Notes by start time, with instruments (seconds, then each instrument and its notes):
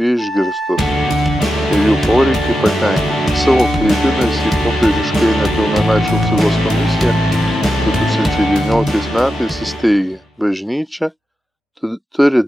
0.18 flute A5
0.78 fingered electric bass D2, overdriven electric guitar D3 A3 D4 F#4 A4, flute F#5, kick, ride
1.09 fingered electric bass D2, muted overdriven electric guitar stroke, ride
1.26 kick
1.40 fingered electric bass D2, overdriven electric guitar D3 A3 D4 F#4 A4, flute E5, snare, ride
1.56 overdriven electric guitar D4 F#4 A4
1.72 fingered electric bass D2, overdriven electric guitar A3 D4 F#4 A4, ride
1.87 overdriven electric guitar D4 F#4 A4
2.03 fingered electric bass D2, flute D5, kick, ride
2.18 overdriven electric guitar D4 F#4 A4
2.33 overdriven electric guitar A3 D4 F#4 A4, kick, ride
2.64 fingered electric bass F#2, overdriven electric guitar D3 A3 D4 F#4 A4, snare, ride
2.68 flute E5
2.80 overdriven electric guitar D4 F#4 A4
2.95 fingered electric bass D3, overdriven electric guitar A3 D4 F#4 A4, kick, ride
3.10 overdriven electric guitar D4 F#4 A4
3.27 fingered electric bass D2, overdriven electric guitar D3 A3 D4 F#4 A4, kick, ride
3.31 flute F#5
3.59 muted overdriven electric guitar stroke, ride
3.74 kick
3.89 fingered electric bass D2, overdriven electric guitar D3 A3 D4 F#4 A4, flute F#5, snare, ride
4.06 overdriven electric guitar D4 F#4 A4
4.21 fingered electric bass D2, overdriven electric guitar A3 D4 F#4 A4, ride
4.36 overdriven electric guitar D4 F#4 A4, snare
4.52 fingered electric bass D2, flute A5, kick, ride
4.67 overdriven electric guitar D4 F#4 A4
4.82 overdriven electric guitar A3 D4 F#4, flute A5, kick, ride
4.87 overdriven electric guitar A4
5.14 fingered electric bass D2, overdriven electric guitar D3 A3 D4 F#4, flute A5, snare, ride
5.18 overdriven electric guitar A4
5.31 overdriven electric guitar D4 F#4 A4
5.45 overdriven electric guitar A3 D4 F#4 A4, kick, ride
5.61 overdriven electric guitar D4 F#4 A4
5.75 fingered electric bass A1, overdriven electric guitar A2 E3 A3 C4 E4 A4, flute F#5, kick, ride
6.08 fingered electric bass A1, muted overdriven electric guitar stroke, ride
6.23 kick
6.38 fingered electric bass A1, overdriven electric guitar A2 E3 A3 C4 E4 A4, snare, ride
6.42 flute E5
6.53 overdriven electric guitar A3 C4 E4 A4
6.68 fingered electric bass A1, overdriven electric guitar A3 C4 E4 A4, ride
6.73 flute G5
6.84 overdriven electric guitar A3 C4 E4 A4, snare
7.01 fingered electric bass A1, flute A5, kick, ride
7.16 overdriven electric guitar A3 C4 E4 A4
7.31 overdriven electric guitar A3 C4 E4 A4, flute A5, kick, ride
7.62 fingered electric bass C2, overdriven electric guitar A2 E3 A3 C4 E4 A4, flute A5, snare, ride
7.79 overdriven electric guitar A3 C4 E4 A4
7.94 fingered electric bass A2, overdriven electric guitar A3 C4 E4 A4, kick, ride
8.09 overdriven electric guitar A3 C4 E4 A4
8.25 fingered electric bass D2, overdriven electric guitar D3 A3 D4 F#4 A4, flute F#5, kick, ride
8.55 muted overdriven electric guitar stroke, ride
8.72 kick
8.86 fingered electric bass D2, overdriven electric guitar D3 A3 D4 F#4 A4, snare, ride
9.03 overdriven electric guitar D4 F#4 A4
9.17 fingered electric bass D2, overdriven electric guitar A3 D4 F#4 A4, ride
9.21 flute E5
9.34 overdriven electric guitar D4 F#4 A4
9.49 fingered electric bass D2, flute D5, kick, snare
9.63 overdriven electric guitar D4 F#4 A4, snare
9.79 overdriven electric guitar A3 D4 F#4 A4
9.96 high tom
10.09 fingered electric bass D2, overdriven electric guitar D3 A3 D4 F#4 A4, mid tom
10.26 overdriven electric guitar D4 F#4 A4
10.41 overdriven electric guitar A3 D4 F#4 A4, floor tom
10.56 overdriven electric guitar D4 F#4 A4, floor tom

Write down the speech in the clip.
išgirstos ir jų poreikiai patenkinti. Savo kreipimėsi į popiežiškai nepilnamečių apsaugos komisiją 2019 metais jis teigė, bažnyčia turi